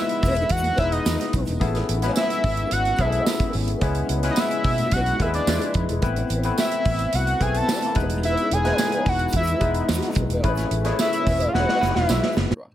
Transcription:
Already playing: tine electric piano G#3 B3 D#4 E4 B4
0.00 analog synth lead E5
0.09 closed hi-hat
0.23 fingered electric bass E1, kick, snare, open hi-hat
0.36 closed hi-hat
0.49 fingered electric bass E2, analog synth lead F#5, kick, closed hi-hat
0.64 closed hi-hat
0.78 fingered electric bass E1, tine electric piano G#3 B3 D#4 E4 B4, analog synth lead E5, kick, closed hi-hat
0.92 analog synth lead D#5, closed hi-hat
1.06 fingered electric bass E2, snare, tambourine
1.21 snare, closed hi-hat
1.33 fingered electric bass B1, kick, closed hi-hat
1.47 fingered electric bass E1, closed hi-hat
1.60 fingered electric bass A1, tine electric piano B3 C#4 E4 G#4 A4, kick, closed hi-hat
1.75 snare, closed hi-hat
1.89 fingered electric bass A1, closed hi-hat
2.02 tine electric piano G#3 B3 C#4 E4 B4, snare, closed hi-hat
2.16 analog synth lead E5, snare, tambourine
2.30 closed hi-hat
2.44 fingered electric bass G#1, kick, open hi-hat
2.57 closed hi-hat
2.71 fingered electric bass G#1, analog synth lead F#5, closed hi-hat
2.85 closed hi-hat
2.98 fingered electric bass B1, tine electric piano B3 C#4 E4 G#4, analog synth lead E5, kick, closed hi-hat
3.07 tine electric piano A4
3.12 closed hi-hat
3.26 snare, tambourine
3.40 kick, closed hi-hat
3.53 fingered electric bass G#1, open hi-hat
3.68 closed hi-hat
3.81 fingered electric bass C#2, tine electric piano G#3 B3 C#4 E4 B4, kick, closed hi-hat
3.95 closed hi-hat
4.09 fingered electric bass C#2, closed hi-hat
4.23 tine electric piano G#3 B3 C#4 E4 B4, snare, closed hi-hat
4.31 analog synth lead D#5
4.36 analog synth lead E5, snare, tambourine
4.51 closed hi-hat
4.64 fingered electric bass B2, kick, snare, open hi-hat
4.78 closed hi-hat
4.92 fingered electric bass B1, analog synth lead F#5, kick, closed hi-hat
5.06 closed hi-hat
5.20 fingered electric bass D#2, tine electric piano G#3 B3 C#4 E4 B4, analog synth lead E5, kick, closed hi-hat
5.34 analog synth lead D5, closed hi-hat
5.47 fingered electric bass E2, tine electric piano G#3 D4 E4 F4 B4, snare, tambourine
5.62 closed hi-hat
5.74 fingered electric bass F2, kick, closed hi-hat
5.89 fingered electric bass E1, closed hi-hat
6.02 fingered electric bass A1, tine electric piano A3 B3 C4 E4 B4, kick, closed hi-hat
6.16 closed hi-hat
6.30 fingered electric bass A1, closed hi-hat
6.43 tine electric piano A3 B3 C4 E4 B4, closed hi-hat
6.58 analog synth lead E5, snare, tambourine
6.72 closed hi-hat
6.85 fingered electric bass A1, kick, open hi-hat
6.99 closed hi-hat
7.13 fingered electric bass C2, analog synth lead F#5, closed hi-hat
7.27 closed hi-hat
7.40 fingered electric bass B1, tine electric piano A3 B3 C4 E4 B4, analog synth lead G#5, kick, closed hi-hat
7.55 analog synth lead A5, closed hi-hat
7.68 snare, tambourine
7.82 closed hi-hat
7.95 fingered electric bass E1, tine electric piano G#3 B3 D#4 E4 B4, kick, closed hi-hat
8.10 closed hi-hat
8.23 analog synth lead E5, closed hi-hat
8.37 closed hi-hat
8.51 fingered electric bass E1, analog synth lead G#5, closed hi-hat
8.64 tine electric piano G#3 B3 D#4 E4 B4, snare, closed hi-hat
8.78 snare, tambourine
8.92 closed hi-hat
9.06 fingered electric bass E1, analog synth lead F#5, kick, open hi-hat
9.19 closed hi-hat
9.33 fingered electric bass E2, analog synth lead E5, kick, closed hi-hat
9.47 closed hi-hat
9.60 fingered electric bass E1, tine electric piano G#3 B3 D#4 E4 B4, kick, closed hi-hat
9.75 closed hi-hat
9.89 fingered electric bass E2, snare, tambourine
10.03 snare, closed hi-hat
10.15 fingered electric bass B1, kick, closed hi-hat
10.29 fingered electric bass E1, closed hi-hat
10.43 fingered electric bass A1, tine electric piano A3 C#4 E4 G#4 B4, kick, closed hi-hat
10.57 snare, closed hi-hat
10.71 fingered electric bass A1, closed hi-hat
10.84 tine electric piano A3 C#4 E4 G#4 B4, snare, closed hi-hat
10.92 tine electric piano C#5
10.99 analog synth lead E5, snare, tambourine
11.13 closed hi-hat
11.27 fingered electric bass E1, kick, snare, open hi-hat
11.40 closed hi-hat
11.48 analog synth lead F5
11.53 fingered electric bass E1, tine electric piano G#3 B3 D#4 E4 B4, analog synth lead F#5, snare
11.69 snare
11.80 fingered electric bass F#1, tine electric piano F#3 B3 E4 B4, snare
11.86 tine electric piano G#3
11.95 fingered electric bass E1, analog synth lead E5, snare
12.09 fingered electric bass B1, snare, tambourine
12.23 snare
12.37 fingered electric bass F#1, snare
12.50 fingered electric bass G#1, snare

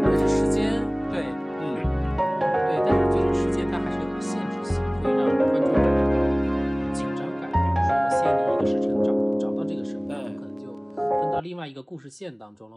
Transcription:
0.03 fingered electric bass G#1, analog synth pad D#3 G#3 C#4 F#4, felt piano G#3 C#4 D#4 F#4 A#4
1.84 fingered electric bass C2
2.18 felt piano C#5 A#5
2.41 felt piano C5 G#5
2.54 felt piano A#4 F#5
2.76 felt piano F#4 D#5
2.88 fingered electric bass F#1, analog synth pad F#3 A#3 G#4, felt piano G#3 C#4 F4 F#4 A#4
4.69 fingered electric bass F1
5.04 felt piano C4 G#4
5.26 felt piano C#4 A#4
5.40 felt piano D#4 C5
5.62 felt piano F4 C#5
5.73 fingered electric bass C#2, analog synth pad C#3 G#3 F4 C5, felt piano G#3 C#4 D#4 F4 B4
5.84 felt piano C5
7.54 fingered electric bass F2, felt piano A#5
7.76 felt piano G#5
7.89 felt piano F5
8.11 felt piano C5 G#5
8.25 felt piano G#4 D#5 F5
8.47 felt piano F4 C#5
8.59 felt piano G#3 C#4 D#4 F4 C5
8.94 felt piano G#3 C#4 D#4 F4 C5
10.97 felt piano G#4 F5
11.11 felt piano C5 G#5
11.33 felt piano G#4 F5

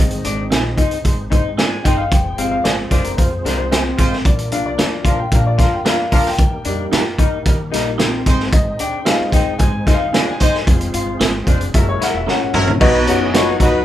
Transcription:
Already playing: upright bass G#1, upright piano D#3 D#5, tonewheel organ C4 D#4 G#4 C5
0.00 upright piano G#3 C4
0.11 closed hi-hat
0.25 upright bass G#1, clean electric guitar D4, closed hi-hat
0.50 upright bass A#1, clean electric guitar C4 D#4 G#4, snare, closed hi-hat
0.77 horn section G#3 D#4 C5, clean electric guitar D#4, kick, closed hi-hat
0.91 closed hi-hat
1.05 upright bass G#1, horn section G#3 D#4 C5, kick, closed hi-hat
1.30 horn section G#3 D#4 C5, clean electric guitar D#4, kick, closed hi-hat
1.44 upright bass G#2
1.57 clean electric guitar C4 D4 D#4 G#4, upright piano G#5, snare, closed hi-hat
1.84 upright bass G1, horn section G#3 D#4 C5, clean electric guitar D#4, upright piano G5, kick, closed hi-hat
1.97 upright piano F5
2.11 upright bass F1, tonewheel organ F4 C5, upright piano G5, kick, closed hi-hat
2.37 upright bass G1, upright piano F3 G#3 C4 F5, clean electric guitar C4, closed hi-hat
2.51 upright piano F5
2.64 upright bass G#1, clean electric guitar C4 F4 G#4, upright piano D5, snare, closed hi-hat
2.90 upright bass F1, horn section G#3 F4 C5, clean electric guitar D4, upright piano C5, kick, snare, closed hi-hat
3.04 upright piano A#4, closed hi-hat
3.17 upright bass F2, horn section G#3 F4 C5, upright piano C5, kick, closed hi-hat
3.44 upright bass C2, upright piano F3 G#3 C4 A#4, horn section G#3 F4 C5, clean electric guitar D4, snare, closed hi-hat
3.58 upright piano C5
3.71 clean electric guitar C4 F4 G#4, snare, closed hi-hat
3.97 upright bass G#1, horn section G#3 F4 C5, kick, closed hi-hat
4.13 snare
4.24 upright bass A#1, tonewheel organ A#3 D4 A#4, upright piano D5, kick, closed hi-hat
4.39 closed hi-hat
4.51 upright piano F3 A#3 D4 F5, clean electric guitar D4, closed hi-hat
4.66 upright piano D5
4.78 upright bass D2, clean electric guitar D4 F4 A#4, snare, closed hi-hat
5.04 upright bass A#1, horn section F3 D4 A#4, clean electric guitar F4, upright piano F5, kick, closed hi-hat
5.19 upright piano G5
5.32 upright bass A#2, upright piano F3 A#3 D4 F5, horn section F3 D4 A#4, kick, closed hi-hat
5.47 upright piano D5
5.58 horn section F3 D4 A#4, clean electric guitar F4, upright piano F5, kick, snare, closed hi-hat
5.73 upright piano G5
5.85 clean electric guitar D4 F4 A#4, upright piano F5, snare, closed hi-hat
6.12 upright bass D2, horn section F3 D4 A#4, clean electric guitar F4, upright piano F5, kick, open hi-hat
6.26 upright piano G5, snare
6.38 upright bass D#2, tonewheel organ D#4 G4 A#4, kick, closed hi-hat
6.65 upright bass F2, upright piano G3 A#3 D#4, clean electric guitar D4, closed hi-hat
6.91 upright bass G2, clean electric guitar D#4 G4 A#4, snare, closed hi-hat
7.18 upright bass D#2, horn section G3 D#4 A#4, clean electric guitar D#4, kick, closed hi-hat
7.46 upright bass D#3, horn section G3 D#4 A#4, kick, closed hi-hat
7.71 upright bass A#1, upright piano G3 A#3 D#4, horn section G3 D#4 A#4, clean electric guitar D#4, snare, closed hi-hat
7.98 clean electric guitar C4 D#4 G4 A#4, snare, closed hi-hat
8.26 upright bass G#1, horn section G#3 D#4 C5, tonewheel organ C4 G#4 C5, kick, closed hi-hat
8.40 snare
8.52 upright piano D#5, kick, closed hi-hat
8.79 upright bass D2, clean electric guitar D4, upright piano G5, closed hi-hat
9.05 upright piano G#3 C4 D#4 F5, clean electric guitar C4 D#4 G#4, snare, closed hi-hat
9.20 muted upright bass stroke
9.31 upright bass D#2, horn section G#3 D#4 C5, clean electric guitar D#4, upright piano G5, kick, snare, closed hi-hat
9.58 upright bass G#2, horn section G#3 D#4 C5, upright piano G#5, kick, closed hi-hat
9.86 upright bass D#2, horn section G#3 D#4 C5, clean electric guitar D#4, kick, snare, closed hi-hat
9.94 upright piano F5
10.13 clean electric guitar C4 D4 D#4 G#4, snare, closed hi-hat
10.30 upright piano G#5
10.40 upright bass G1, horn section G#3 D#4 C5, clean electric guitar D#4, kick, closed hi-hat
10.54 snare
10.66 upright bass F1, upright piano G#3 C4 F4, tonewheel organ C4 F4 G#4 C5, kick, closed hi-hat
10.81 closed hi-hat
10.94 upright bass G1, clean electric guitar F4, closed hi-hat
11.20 upright bass G#1, clean electric guitar C4 F4 G#4, snare, closed hi-hat
11.46 upright bass F1, horn section G#3 F4 C5, clean electric guitar D4, kick, closed hi-hat
11.61 closed hi-hat
11.74 upright bass F#1, horn section F#3 E4 A#4, upright piano G#3 A#3 E4 E5, tonewheel organ C#4 E4 F#4 A#4, kick, closed hi-hat
11.89 upright piano C#5
12.01 horn section F#3 E4 A#4, clean electric guitar E4, upright piano F#5, muted upright bass stroke, snare, closed hi-hat
12.14 upright bass E1, upright piano E5
12.26 clean electric guitar C#4 E4 A#4, upright piano F#5, snare
12.41 upright bass G#1, upright piano F#5
12.54 upright bass G#1, horn section F#3 E4 A#4, mid tom
12.67 upright bass A#1, floor tom
12.80 upright bass B1, upright piano B2 D#4 F#4 B4 D#5, horn section F#3 D#4 B4, tonewheel organ F#3 B3 D#4 F#4, clean electric guitar B3, kick, crash
13.07 upright bass F#1, clean electric guitar C#4, upright piano D#4 F#4 B4 F#5, closed hi-hat
13.21 horn section G#3 E4 G#4
13.33 horn section D#3 B3 F#4, clean electric guitar D#4 F#4 B4, upright piano D#4 F#4 B4 C#5, snare, closed hi-hat
13.60 upright bass C#2, horn section F#3 D#4 B4, upright piano D#4 F#4 B4 D#5, clean electric guitar F#4, kick, snare, closed hi-hat

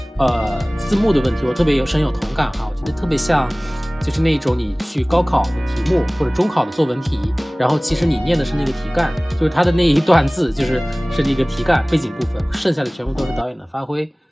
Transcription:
Already playing: upright piano D#3 F#3 A#3 D#4 F#4
0.14 sub bass D#1
0.26 sub bass D1, upright piano D3 F3 A#3, horn section A#3 F4 D5, violin section F5, kick, closed hi-hat
0.30 upright piano D4 D#4
0.38 upright piano F4
0.47 closed hi-hat
0.60 kick, closed hi-hat
0.79 violin section D5
0.92 snare, closed hi-hat
1.25 kick, closed hi-hat
1.56 sub bass F1, closed hi-hat
1.89 sub bass G#1, closed hi-hat
2.22 sub bass D#1, snare, closed hi-hat
2.53 sub bass F1, snare, closed hi-hat
2.83 sub bass D#1, upright piano D#3 F#3 A#3, horn section F#3 D#4 A#4, kick, closed hi-hat
2.87 upright piano D#4 F#4
3.18 closed hi-hat
3.50 snare, closed hi-hat
3.83 closed hi-hat
4.01 kick
4.14 kick, closed hi-hat
4.47 kick, closed hi-hat
4.66 sub bass F#1
4.80 snare, closed hi-hat
4.98 kick
5.09 sub bass B1, upright piano D#3 F#3 B3, closed hi-hat
5.13 horn section F#3 D#4 B4, upright piano C#4 F#4
5.44 closed hi-hat
5.76 closed hi-hat
6.08 snare, closed hi-hat
6.41 closed hi-hat
6.72 closed hi-hat
7.05 kick, closed hi-hat
7.24 sub bass B1, kick
7.38 upright piano C#4 A#4, snare, closed hi-hat
7.70 upright piano D#4 B4, snare, closed hi-hat
7.89 sub bass F1, upright piano F4 C#5
7.99 sub bass D#1, upright piano D#3 F#3 A#3, horn section A#3 F#4 D#5, violin section F#5, kick, closed hi-hat
8.03 upright piano D#4 F#4
8.34 closed hi-hat
8.52 violin section G#5
8.66 violin section F#5, snare, closed hi-hat
8.85 violin section F#5
8.99 violin section D#5, closed hi-hat
9.17 kick
9.30 kick, closed hi-hat
9.63 violin section C#5, kick, closed hi-hat
9.82 sub bass F#1
9.96 violin section D#5, snare, closed hi-hat
10.14 kick
10.28 closed hi-hat
10.47 sub bass D#1
10.58 sub bass D1, upright piano D3 F3 A#3, horn section A#3 F4 D5, violin section F5, closed hi-hat
10.62 upright piano D4 D#4
10.70 upright piano F4
10.92 closed hi-hat
11.11 violin section D5
11.25 snare, closed hi-hat
11.57 closed hi-hat
11.75 kick
11.88 closed hi-hat
12.21 kick, closed hi-hat
12.40 sub bass F1, kick
12.54 snare, closed hi-hat
12.86 snare, closed hi-hat
13.05 sub bass F1
13.15 sub bass D#1, upright piano D#3 F#3 A#3, horn section F#3 D#4 A#4, closed hi-hat
13.19 upright piano D#4 F#4, violin section F#5

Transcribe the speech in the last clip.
呃字幕的问题，我特别有深有同感哈。我觉得特别像就是那种你去高考的题目或者中考的作文题，然后其实你念的是那个题干，就是它的那一段字就是是那个题干背景部分，剩下的全部都是导演的发挥，